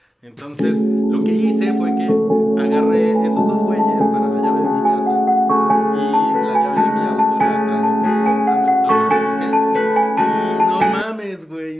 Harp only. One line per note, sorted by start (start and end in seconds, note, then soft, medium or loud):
0.59 1.22 A3 medium
0.59 1.23 C#4 medium
0.59 1.23 F#4 medium
0.59 1.24 G#4 loud
1.23 2.08 A3 medium
1.23 2.08 C#4 medium
1.23 2.09 F#4 medium
1.23 2.14 G#4 medium
2.08 2.25 A3 medium
2.08 2.25 C#4 medium
2.08 2.25 F#4 medium
2.08 2.26 A4 medium
2.29 2.93 A3 loud
2.29 2.93 C#4 medium
2.29 2.94 F#4 medium
2.29 3.44 A4 loud
2.93 3.26 A3 medium
2.93 3.27 C#4 medium
2.93 3.27 F#4 medium
2.93 3.27 B4 medium
3.36 4.05 G#3 medium
3.36 3.99 A3 medium
3.36 3.99 C#4 medium
3.36 4.00 F#4 medium
3.99 4.63 A3 loud
3.99 4.63 C#4 medium
3.99 4.64 F#4 medium
3.99 4.64 G#4 loud
4.63 5.49 A3 medium
4.63 5.49 C#4 medium
4.63 5.50 F#4 medium
4.63 5.50 G#4 medium
5.49 5.66 A3 medium
5.49 5.66 C#4 medium
5.49 5.66 F#4 medium
5.49 5.66 G#4 medium
5.69 6.33 A3 medium
5.69 6.33 C#4 medium
5.69 6.34 F#4 medium
5.69 6.39 G#4 loud
6.33 6.67 A3 medium
6.33 6.67 C#4 medium
6.33 6.67 F#4 medium
6.33 6.67 B4 medium
6.75 7.46 G#3 medium
6.75 7.39 A3 medium
6.75 7.40 C#4 medium
6.75 7.40 F#4 medium
7.40 8.03 A3 medium
7.40 8.03 C#4 medium
7.40 8.04 F#4 medium
7.40 8.04 G#4 loud
8.03 8.89 A3 medium
8.03 8.89 C#4 medium
8.03 8.90 F#4 medium
8.03 8.95 G#4 medium
8.89 9.06 A3 medium
8.89 9.06 C#4 medium
8.89 9.06 F#4 medium
8.89 9.06 A4 medium
9.10 9.74 A3 loud
9.10 9.74 C#4 medium
9.10 9.75 F#4 medium
9.10 10.24 A4 loud
9.74 10.07 A3 medium
9.74 10.07 C#4 medium
9.74 10.08 F#4 medium
9.74 10.08 B4 medium
10.17 10.86 G#3 medium
10.17 10.80 A3 medium
10.17 10.80 C#4 medium
10.17 10.81 F#4 medium
10.80 11.02 A3 medium
10.80 11.02 C#4 medium
10.80 11.02 F#4 medium
10.80 11.02 G#4 loud